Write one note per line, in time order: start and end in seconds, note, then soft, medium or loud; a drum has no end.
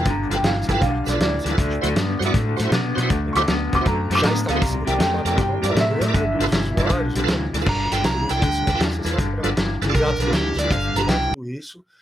0.00 0.06 F4 medium
0.00 0.07 A4 medium
0.00 0.06 B4 medium
0.05 0.25 G1 medium
0.05 0.28 G2 medium
0.05 0.29 D3 medium
0.05 kick loud
0.05 snare soft
0.05 closed hi-hat medium
0.10 0.32 A#5 medium
0.30 0.41 G1 medium
0.30 0.42 G2 medium
0.30 0.42 D3 medium
0.30 0.37 F4 medium
0.30 0.38 A4 medium
0.30 0.38 B4 medium
0.30 snare soft
0.30 closed hi-hat medium
0.35 0.45 G5 medium
0.43 0.63 G1 medium
0.43 0.67 G2 medium
0.43 0.67 E3 medium
0.43 0.69 F5 medium
0.43 snare loud
0.43 closed hi-hat medium
0.68 0.79 G1 medium
0.68 0.80 G2 medium
0.68 0.80 E3 medium
0.68 0.72 A4 medium
0.68 0.72 B4 medium
0.68 0.82 G5 medium
0.68 kick medium
0.68 snare soft
0.68 closed hi-hat medium
0.74 0.81 F4 medium
0.74 0.81 A4 medium
0.74 0.81 B4 medium
0.81 1.02 B1 medium
0.81 1.04 G2 medium
0.81 1.05 D3 medium
0.81 1.06 F5 loud
0.81 kick loud
0.81 snare soft
0.81 closed hi-hat medium
1.06 1.17 B1 medium
1.06 1.19 G2 medium
1.06 1.19 D3 medium
1.06 1.10 A4 medium
1.06 1.10 B4 medium
1.06 1.20 D5 medium
1.06 snare soft
1.06 closed hi-hat medium
1.13 1.20 F4 medium
1.13 1.20 A4 medium
1.13 1.20 B4 medium
1.19 1.39 D2 medium
1.19 1.43 G2 medium
1.19 1.43 E3 medium
1.19 2.32 D5 loud
1.19 snare loud
1.19 closed hi-hat medium
1.44 1.58 D2 medium
1.44 1.56 G2 medium
1.44 1.57 E3 medium
1.44 1.48 A4 medium
1.44 1.48 B4 medium
1.44 snare soft
1.44 closed hi-hat medium
1.50 1.57 F4 medium
1.50 1.58 A4 medium
1.50 1.57 B4 medium
1.58 1.78 D2 medium
1.58 1.81 D3 medium
1.58 1.81 A3 medium
1.58 kick loud
1.58 snare soft
1.58 closed hi-hat medium
1.81 1.93 D2 medium
1.81 1.94 D3 medium
1.81 1.95 A3 medium
1.81 1.89 E4 medium
1.81 1.89 F#4 medium
1.81 1.89 C5 medium
1.81 snare soft
1.81 closed hi-hat medium
1.95 2.15 G2 medium
1.95 2.18 D3 medium
1.95 2.19 B3 medium
1.95 snare loud
1.95 closed hi-hat medium
2.19 2.31 G2 medium
2.19 2.33 D3 medium
2.19 2.33 B3 medium
2.19 2.24 F#4 medium
2.19 2.23 C5 medium
2.19 snare soft
2.19 closed hi-hat medium
2.25 2.33 E4 medium
2.25 2.33 F#4 medium
2.25 2.33 D5 medium
2.34 2.54 A2 medium
2.34 2.57 D3 medium
2.34 2.57 A3 medium
2.34 kick loud
2.34 snare soft
2.34 closed hi-hat medium
2.56 2.69 A2 medium
2.56 2.71 D3 medium
2.56 2.71 A3 medium
2.56 2.61 F#4 medium
2.56 2.61 C5 medium
2.56 snare soft
2.56 closed hi-hat medium
2.63 2.71 E4 medium
2.63 2.71 F#4 medium
2.63 2.71 C5 medium
2.71 2.91 B2 medium
2.71 2.95 D3 medium
2.71 2.95 B3 medium
2.71 snare loud
2.71 closed hi-hat medium
2.95 3.07 B2 loud
2.95 3.08 D3 medium
2.95 3.09 B3 medium
2.95 2.99 F#4 medium
2.95 2.99 C5 medium
2.95 snare soft
2.95 closed hi-hat medium
3.02 3.09 E4 medium
3.02 3.10 F#4 medium
3.02 3.09 C5 medium
3.09 3.30 D2 medium
3.09 3.32 D3 medium
3.09 3.33 A3 medium
3.09 kick loud
3.09 snare soft
3.09 closed hi-hat medium
3.33 3.45 D2 medium
3.33 3.46 D3 medium
3.33 3.47 A3 medium
3.33 3.42 E4 medium
3.33 3.42 F#4 medium
3.33 3.42 C5 medium
3.33 3.35 C#6 medium
3.33 3.48 D6 loud
3.33 snare soft
3.33 closed hi-hat medium
3.47 3.68 D2 medium
3.47 3.70 D3 medium
3.47 3.71 B3 loud
3.47 snare loud
3.47 closed hi-hat medium
3.72 3.84 D2 medium
3.72 3.84 D3 medium
3.72 3.85 B3 medium
3.72 3.78 F#4 medium
3.72 3.78 C5 medium
3.72 3.87 D6 medium
3.72 kick medium
3.72 snare soft
3.72 closed hi-hat medium
3.81 3.87 E4 medium
3.81 3.87 F#4 medium
3.81 3.87 C5 medium
3.85 4.06 F#2 medium
3.85 4.08 D3 medium
3.85 4.09 A3 medium
3.85 4.11 A#5 loud
3.85 kick loud
3.85 snare soft
3.85 closed hi-hat medium
4.10 4.21 F#2 medium
4.10 4.22 D3 medium
4.10 4.23 A3 medium
4.10 4.15 F#4 medium
4.10 4.15 C5 medium
4.10 snare soft
4.10 closed hi-hat medium
4.15 4.24 E4 medium
4.15 4.24 F#4 medium
4.15 4.24 C5 medium
4.15 4.26 D6 loud
4.23 4.44 A2 medium
4.23 4.46 D3 medium
4.23 4.46 B3 medium
4.23 4.50 A#5 medium
4.23 snare loud
4.23 closed hi-hat medium
4.48 4.59 D2 medium
4.48 4.61 D3 medium
4.48 4.61 B3 medium
4.48 4.52 F#4 medium
4.48 4.52 A4 medium
4.48 4.62 F5 medium
4.48 snare soft
4.48 closed hi-hat medium
4.56 4.62 E4 medium
4.56 4.62 F#4 medium
4.56 4.62 C5 medium
4.61 4.82 C2 medium
4.61 4.84 C3 medium
4.61 4.85 G3 medium
4.61 4.86 A#5 medium
4.61 kick loud
4.61 snare soft
4.61 closed hi-hat medium
4.85 4.98 C2 medium
4.85 4.97 C3 medium
4.85 4.98 G3 medium
4.85 4.94 E4 medium
4.85 4.94 A#4 medium
4.85 4.94 D5 medium
4.85 5.00 G5 medium
4.85 snare soft
4.85 closed hi-hat medium
4.98 5.19 F2 medium
4.98 5.22 C3 medium
4.98 5.22 A3 medium
4.98 5.25 G5 medium
4.98 snare loud
4.98 closed hi-hat medium
5.24 5.35 F2 medium
5.24 5.35 C3 medium
5.24 5.36 A3 medium
5.24 5.28 A#4 medium
5.24 5.29 D5 medium
5.24 5.39 G5 medium
5.24 snare soft
5.24 closed hi-hat medium
5.30 5.38 E4 medium
5.30 5.38 A#4 medium
5.30 5.38 D5 medium
5.36 5.58 G2 medium
5.36 5.60 C3 medium
5.36 5.60 G3 medium
5.36 kick loud
5.36 snare soft
5.36 closed hi-hat medium
5.41 5.64 G5 medium
5.62 5.73 G2 medium
5.62 5.74 C3 medium
5.62 5.74 G3 medium
5.62 5.66 A#4 medium
5.62 5.67 D5 medium
5.62 5.77 D5 loud
5.62 snare soft
5.62 closed hi-hat medium
5.69 5.76 E4 medium
5.69 5.76 A#4 medium
5.69 5.76 D5 medium
5.75 5.95 A2 medium
5.75 5.98 C3 medium
5.75 5.99 A3 medium
5.75 snare loud
5.75 closed hi-hat medium
5.80 6.89 E5 loud
6.00 6.11 A2 loud
6.00 6.12 C3 medium
6.00 6.13 A3 medium
6.00 6.05 A#4 medium
6.00 6.05 D5 medium
6.00 snare soft
6.00 closed hi-hat medium
6.08 6.15 E4 medium
6.08 6.15 A#4 medium
6.08 6.15 D5 medium
6.13 6.34 G1 medium
6.13 6.36 G2 medium
6.13 6.37 D3 loud
6.13 kick loud
6.13 snare soft
6.13 closed hi-hat medium
6.39 6.50 G1 medium
6.39 6.50 G2 medium
6.39 6.51 D3 medium
6.39 6.46 F4 loud
6.39 6.46 A4 medium
6.39 6.47 B4 loud
6.39 snare soft
6.39 closed hi-hat medium
6.52 6.72 G1 medium
6.52 6.75 G2 medium
6.52 6.75 E3 medium
6.52 snare loud
6.52 closed hi-hat medium
6.77 6.88 G1 medium
6.77 6.89 G2 medium
6.77 6.89 E3 medium
6.77 6.82 A4 medium
6.77 6.82 D5 loud
6.77 kick medium
6.77 snare soft
6.77 closed hi-hat medium
6.85 6.91 F4 medium
6.85 6.91 A4 medium
6.85 6.91 B4 medium
6.90 7.10 B1 medium
6.90 7.13 G2 medium
6.90 7.13 D3 loud
6.90 kick loud
6.90 snare soft
6.90 closed hi-hat medium
7.15 7.26 B1 medium
7.15 7.27 G2 medium
7.15 7.28 D3 medium
7.15 7.21 A4 medium
7.15 7.21 B4 medium
7.15 snare soft
7.15 closed hi-hat medium
7.23 7.29 F4 medium
7.23 7.29 A4 medium
7.23 7.29 B4 medium
7.27 7.48 D2 medium
7.27 7.51 G2 medium
7.27 7.51 E3 medium
7.27 snare loud
7.27 closed hi-hat medium
7.53 7.64 D2 loud
7.53 7.64 G2 medium
7.53 7.65 E3 medium
7.53 7.57 A4 medium
7.53 7.57 D5 loud
7.53 snare soft
7.53 closed hi-hat medium
7.61 7.88 G2 medium
7.61 7.88 D3 medium
7.61 7.67 F4 medium
7.61 7.67 A4 medium
7.61 7.67 B4 medium
7.66 7.86 G1 medium
7.66 7.92 A#5 medium
7.66 kick loud
7.66 snare soft
7.66 crash loud
7.89 8.02 G1 medium
7.89 8.01 G2 medium
7.89 8.03 D3 medium
7.89 7.98 F4 medium
7.89 7.98 A4 medium
7.89 7.98 B4 medium
7.89 8.05 G5 medium
7.89 snare soft
7.89 closed hi-hat medium
8.03 8.24 C2 medium
8.03 8.26 G2 medium
8.03 8.26 E3 medium
8.03 8.29 A#5 medium
8.03 snare loud
8.03 closed hi-hat medium
8.28 8.40 C2 medium
8.28 8.39 G2 medium
8.28 8.41 E3 medium
8.28 8.33 A4 medium
8.28 8.33 B4 medium
8.28 8.43 G5 medium
8.28 snare soft
8.28 closed hi-hat medium
8.37 8.43 F4 medium
8.37 8.43 A4 medium
8.37 8.43 D5 medium
8.41 8.62 D2 medium
8.41 8.64 G2 medium
8.41 8.64 D3 loud
8.41 8.80 G5 medium
8.41 kick loud
8.41 snare soft
8.41 closed hi-hat medium
8.67 8.78 D2 medium
8.67 8.78 G2 medium
8.67 8.79 D3 medium
8.67 8.71 A4 medium
8.67 8.71 B4 medium
8.67 kick medium
8.67 snare soft
8.67 closed hi-hat medium
8.75 8.81 F4 medium
8.75 8.81 A4 medium
8.75 8.81 B4 medium
8.79 9.00 E2 medium
8.79 9.02 G2 medium
8.79 9.02 E3 medium
8.79 snare loud
8.79 closed hi-hat medium
9.04 9.15 E2 medium
9.04 9.17 G2 medium
9.04 9.17 E3 medium
9.04 9.08 A4 medium
9.04 9.09 B4 medium
9.04 snare soft
9.04 closed hi-hat medium
9.11 9.18 F4 medium
9.11 9.18 A4 medium
9.11 9.18 B4 medium
9.18 9.39 G1 medium
9.18 9.41 G2 medium
9.18 9.41 D3 medium
9.18 kick loud
9.18 snare soft
9.18 closed hi-hat medium
9.43 9.54 G1 medium
9.43 9.55 G2 medium
9.43 9.55 D3 medium
9.43 9.50 F4 medium
9.43 9.50 A4 medium
9.43 9.50 B4 loud
9.43 snare soft
9.43 closed hi-hat medium
9.56 9.76 G1 medium
9.56 9.79 G2 medium
9.56 9.79 E3 medium
9.56 snare loud
9.56 closed hi-hat medium
9.82 9.92 G1 medium
9.82 9.92 G2 medium
9.82 9.93 E3 medium
9.82 9.85 A4 medium
9.82 9.85 B4 medium
9.82 snare soft
9.82 closed hi-hat medium
9.90 10.16 G2 medium
9.90 9.95 F4 medium
9.90 9.95 A4 medium
9.90 9.95 D5 medium
9.94 10.14 B1 medium
9.94 10.17 D3 medium
9.94 10.32 A#4 medium
9.94 kick loud
9.94 snare soft
9.94 closed hi-hat medium
10.18 10.29 B1 medium
10.18 10.31 G2 medium
10.18 10.31 D3 medium
10.18 10.23 A4 medium
10.18 10.23 B4 medium
10.18 snare soft
10.18 closed hi-hat medium
10.26 10.33 F4 medium
10.26 10.33 A4 medium
10.26 10.32 B4 medium
10.31 10.52 D2 medium
10.31 10.54 G2 medium
10.31 10.55 E3 medium
10.31 10.57 G4 medium
10.31 snare loud
10.31 closed hi-hat medium
10.56 10.67 D2 medium
10.56 10.69 G2 medium
10.56 10.70 E3 medium
10.56 10.60 A4 medium
10.56 10.60 B4 medium
10.56 10.72 D5 medium
10.56 snare soft
10.56 closed hi-hat medium
10.64 10.70 F4 medium
10.64 10.70 A4 medium
10.64 10.70 B4 medium
10.70 10.90 G1 medium
10.70 10.93 G2 medium
10.70 10.93 D3 medium
10.70 10.95 F5 medium
10.70 kick loud
10.70 snare soft
10.70 closed hi-hat medium
10.94 11.05 G1 medium
10.94 11.08 G2 medium
10.94 11.08 D3 medium
10.94 11.02 F4 medium
10.94 11.02 A4 medium
10.94 11.02 B4 medium
10.94 11.08 A#5 medium
10.94 snare soft
10.94 closed hi-hat medium
11.07 11.27 C2 medium
11.07 11.31 G2 medium
11.07 11.31 E3 medium
11.07 11.34 G5 medium
11.07 snare loud
11.07 closed hi-hat medium
11.31 11.34 C2 medium